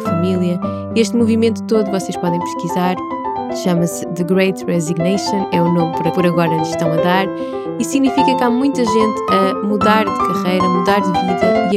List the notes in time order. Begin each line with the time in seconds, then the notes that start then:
0.05 G2 E5 E6
0.35 G3
0.62 G2 D5 D6
0.91 G3
1.19 G2
1.46 G3
1.74 C4 E5
1.87 E4 F5
2.01 C4
2.14 G4 G5
2.26 C4 A5
2.41 E4 B5
2.56 C4
2.69 G4 A5
2.83 C4 G5
2.97 E4 C6
3.11 C4 B5
3.25 G4 A5
3.36 B3 G5
3.49 F4 E5
3.64 D4
3.77 G4 D5
3.91 B3
4.04 F4
4.20 D4
4.32 G4
4.46 B3
4.61 F4
4.74 D4
4.87 G4
5.00 C4 E5
5.14 E4 F5
5.26 C4 A5
5.39 G4 G5
5.53 C4 A5
5.66 E4 B5
5.80 C4 G5
5.93 G4 A5
6.05 C4 G5
6.19 E4 C6
6.33 C4
6.46 G4 A5
6.58 E3 G5
6.72 E4 E5
6.85 C4 D5
6.98 G4 C5
7.13 E3
7.25 E4
7.40 C4
7.53 G4
7.65 E3
7.79 E4
7.93 C4
8.06 G4 F5
8.18 F3 A5
8.33 C4
8.47 A4
8.61 C4
8.73 F3
8.87 A4 B5
9.00 C4 C6
9.15 A4
9.28 F#3 D#6
9.42 C4
9.55 A4
9.70 C4
9.81 G3 E6
9.95 D4
10.07 B3 C6
10.20 G4 D6
10.34 G3
10.48 D4
10.60 B3 C6
10.75 G4
10.88 G3 B5
11.01 D4
11.14 B3 G5
11.28 G4 F5
11.41 A3 E5
11.55 C4 F5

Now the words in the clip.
família. Este movimento todo vocês podem pesquisar, chama-se The Great Resignation, é o nome que por agora lhes estão a dar, e significa que há muita gente a mudar de carreira, mudar de vida e